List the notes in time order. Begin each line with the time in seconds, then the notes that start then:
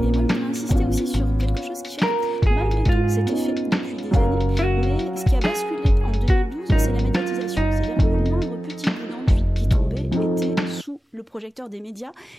Already playing: A#1 A#2 A#3 C4 C#4 F4 A#4
0.14 closed hi-hat
0.29 finger snap, snare, closed hi-hat
0.56 closed hi-hat
0.69 G#1 B3 C#4, kick, closed hi-hat
0.75 F4
0.97 closed hi-hat
1.14 G#1, closed hi-hat
1.41 closed hi-hat
1.57 closed hi-hat
1.85 closed hi-hat
1.99 finger snap, snare, closed hi-hat
2.03 A#4
2.42 G#1, kick, closed hi-hat
2.47 G#4
2.71 closed hi-hat
2.85 G#2 F4, kick, closed hi-hat
3.25 B3 C#4, closed hi-hat
3.32 D#4
3.57 closed hi-hat
3.72 finger snap, snare, closed hi-hat
3.98 closed hi-hat
4.11 F#1 F#3 C#4 F5, kick, closed hi-hat
4.17 A#4
4.40 closed hi-hat
4.57 F#4, closed hi-hat
4.83 closed hi-hat
4.99 closed hi-hat
5.26 kick, closed hi-hat
5.41 G#4, finger snap, snare, closed hi-hat
5.85 F#1, kick, closed hi-hat
6.14 closed hi-hat
6.28 F#4, kick, closed hi-hat
6.69 G#1 F#3 C#4 D#4 F4, kick, closed hi-hat
6.75 A#4
6.99 closed hi-hat
7.14 F4, finger snap, snare, closed hi-hat
7.41 closed hi-hat
7.57 F#1 D#4, closed hi-hat
7.83 closed hi-hat
7.96 F1 F3 C4, kick, closed hi-hat
8.01 D#4 A4
8.26 closed hi-hat
8.42 closed hi-hat
8.70 closed hi-hat
8.84 finger snap, snare, closed hi-hat
9.28 F1, kick, closed hi-hat
9.56 closed hi-hat
9.71 C2, kick, closed hi-hat
9.97 closed hi-hat
10.11 F3 C4 D#4, closed hi-hat
10.17 A4
10.42 closed hi-hat
10.57 finger snap, snare, closed hi-hat